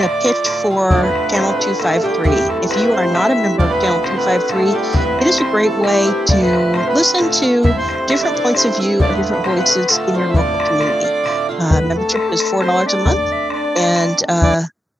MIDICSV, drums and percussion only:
0, 0, Header, 1, 2, 480
1, 0, Start_track
1, 0, Tempo, 448430
1, 971, Time_signature, 3, 2, 24, 8
1, 7692, Tempo, 451807
1, 15510, End_track
2, 0, Start_track
2, 0, Title_t, "Bodhran"
2, 13, Note_on_c, 9, 64, 63
2, 120, Note_off_c, 9, 64, 0
2, 278, Note_on_c, 9, 64, 50
2, 385, Note_off_c, 9, 64, 0
2, 495, Note_on_c, 9, 64, 61
2, 602, Note_off_c, 9, 64, 0
2, 968, Note_on_c, 9, 64, 88
2, 1075, Note_off_c, 9, 64, 0
2, 1236, Note_on_c, 9, 64, 50
2, 1343, Note_off_c, 9, 64, 0
2, 1443, Note_on_c, 9, 64, 77
2, 1550, Note_off_c, 9, 64, 0
2, 1922, Note_on_c, 9, 64, 58
2, 2029, Note_off_c, 9, 64, 0
2, 2410, Note_on_c, 9, 64, 77
2, 2517, Note_off_c, 9, 64, 0
2, 2678, Note_on_c, 9, 64, 46
2, 2785, Note_off_c, 9, 64, 0
2, 2899, Note_on_c, 9, 64, 69
2, 3006, Note_off_c, 9, 64, 0
2, 3371, Note_on_c, 9, 64, 56
2, 3478, Note_off_c, 9, 64, 0
2, 3846, Note_on_c, 9, 64, 74
2, 3953, Note_off_c, 9, 64, 0
2, 4108, Note_on_c, 9, 64, 58
2, 4215, Note_off_c, 9, 64, 0
2, 4327, Note_on_c, 9, 64, 70
2, 4434, Note_off_c, 9, 64, 0
2, 4811, Note_on_c, 9, 64, 57
2, 4918, Note_off_c, 9, 64, 0
2, 5291, Note_on_c, 9, 64, 80
2, 5398, Note_off_c, 9, 64, 0
2, 5553, Note_on_c, 9, 64, 53
2, 5660, Note_off_c, 9, 64, 0
2, 5762, Note_on_c, 9, 64, 72
2, 5869, Note_off_c, 9, 64, 0
2, 6248, Note_on_c, 9, 64, 59
2, 6355, Note_off_c, 9, 64, 0
2, 6731, Note_on_c, 9, 64, 81
2, 6838, Note_off_c, 9, 64, 0
2, 6993, Note_on_c, 9, 64, 59
2, 7100, Note_off_c, 9, 64, 0
2, 7215, Note_on_c, 9, 64, 70
2, 7322, Note_off_c, 9, 64, 0
2, 7691, Note_on_c, 9, 64, 61
2, 7797, Note_off_c, 9, 64, 0
2, 8180, Note_on_c, 9, 64, 90
2, 8286, Note_off_c, 9, 64, 0
2, 8437, Note_on_c, 9, 64, 60
2, 8544, Note_off_c, 9, 64, 0
2, 8663, Note_on_c, 9, 64, 73
2, 8770, Note_off_c, 9, 64, 0
2, 9137, Note_on_c, 9, 64, 61
2, 9243, Note_off_c, 9, 64, 0
2, 9618, Note_on_c, 9, 64, 78
2, 9724, Note_off_c, 9, 64, 0
2, 10090, Note_on_c, 9, 64, 72
2, 10196, Note_off_c, 9, 64, 0
2, 10562, Note_on_c, 9, 64, 57
2, 10668, Note_off_c, 9, 64, 0
2, 11045, Note_on_c, 9, 64, 90
2, 11151, Note_off_c, 9, 64, 0
2, 11318, Note_on_c, 9, 64, 73
2, 11425, Note_off_c, 9, 64, 0
2, 11538, Note_on_c, 9, 64, 75
2, 11645, Note_off_c, 9, 64, 0
2, 12017, Note_on_c, 9, 64, 64
2, 12123, Note_off_c, 9, 64, 0
2, 12496, Note_on_c, 9, 64, 95
2, 12602, Note_off_c, 9, 64, 0
2, 12973, Note_on_c, 9, 64, 71
2, 13079, Note_off_c, 9, 64, 0
2, 13233, Note_on_c, 9, 64, 70
2, 13340, Note_off_c, 9, 64, 0
2, 13451, Note_on_c, 9, 64, 63
2, 13557, Note_off_c, 9, 64, 0
2, 13930, Note_on_c, 9, 64, 74
2, 14036, Note_off_c, 9, 64, 0
2, 14404, Note_on_c, 9, 64, 60
2, 14510, Note_off_c, 9, 64, 0
2, 14679, Note_on_c, 9, 64, 57
2, 14785, Note_off_c, 9, 64, 0
2, 14890, Note_on_c, 9, 64, 58
2, 14997, Note_off_c, 9, 64, 0
2, 15375, Note_on_c, 9, 64, 80
2, 15481, Note_off_c, 9, 64, 0
2, 15510, End_track
0, 0, End_of_file